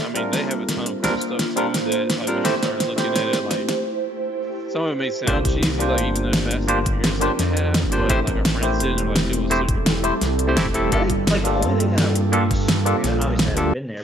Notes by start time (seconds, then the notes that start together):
Already playing: A#3 D4 F4 C5
0.13 G3 C4 D4 F4 A#4, closed hi-hat
0.33 snare, closed hi-hat
0.51 closed hi-hat
0.69 snare, closed hi-hat
0.86 closed hi-hat
1.03 G3 C4 D4 F4 A#4, snare, closed hi-hat
1.21 closed hi-hat
1.39 snare, closed hi-hat
1.56 G3 C4 D4 F4 A#4, closed hi-hat
1.74 snare, closed hi-hat
1.92 closed hi-hat
2.10 snare, closed hi-hat
2.27 G3 C4 D4 F4 A#4, closed hi-hat
2.44 A3 C4 E4 G4 C5, snare, closed hi-hat
2.63 snare, closed hi-hat
2.80 snare, closed hi-hat
2.96 A3 C4 E4 G4 C5, snare, closed hi-hat
3.16 snare, closed hi-hat
3.33 snare, closed hi-hat
3.51 snare, closed hi-hat
3.69 snare, closed hi-hat
5.26 C2 F3 A#3 C4 D4 F4 G4 A#4 C5, kick, closed hi-hat
5.45 kick, closed hi-hat
5.63 snare, closed hi-hat
5.78 A#3 D4 F4 G4 C5, closed hi-hat
5.98 G1, closed hi-hat
6.16 closed hi-hat
6.33 snare, closed hi-hat
6.51 closed hi-hat
6.68 A#3 D4 F4 G4 C5, closed hi-hat
6.86 kick, closed hi-hat
7.04 snare, closed hi-hat
7.20 A#3 D4 F4 G4 C5, closed hi-hat
7.39 F2, snare, closed hi-hat
7.57 closed hi-hat
7.74 snare, closed hi-hat
7.83 G1, kick
7.91 A#3 D4 F4 G4 C5, closed hi-hat
8.09 A1 G3 A3 C4 E4 G4 A4 C5, kick, closed hi-hat
8.27 kick, closed hi-hat
8.45 snare, closed hi-hat
8.61 A3 C4 E4 G4 C5, closed hi-hat
8.80 E1, closed hi-hat
8.98 closed hi-hat
9.16 snare, closed hi-hat
9.33 closed hi-hat
9.50 A3 C4 E4 G4 C5, closed hi-hat
9.69 kick, closed hi-hat
9.86 snare, closed hi-hat
10.03 A3 C4 E4 G4 C5, closed hi-hat
10.21 C2, snare, closed hi-hat
10.39 closed hi-hat
10.47 A3 C4 E4 G4 C5
10.56 E1 A3 C4 E4 G4 A4, snare, closed hi-hat
10.66 kick
10.74 E1 A3 C4 E4 G4 A4, closed hi-hat
10.91 G1 A#3 D4 F4 G4 A4, kick, closed hi-hat
11.10 kick, closed hi-hat
11.27 snare, closed hi-hat
11.43 A#3 D4 F4 G4 A4, closed hi-hat
11.62 G2, closed hi-hat
11.80 closed hi-hat
11.98 snare, closed hi-hat
12.15 closed hi-hat
12.32 A#3 D4 F4 G4 A4, closed hi-hat
12.51 kick, closed hi-hat
12.68 snare, closed hi-hat
12.85 A#3 D4 F4 G4 A4, closed hi-hat
13.04 A#1, snare, closed hi-hat
13.21 closed hi-hat
13.39 snare, closed hi-hat
13.48 D2, kick
13.56 A#3 D4 F4 G4 A4, closed hi-hat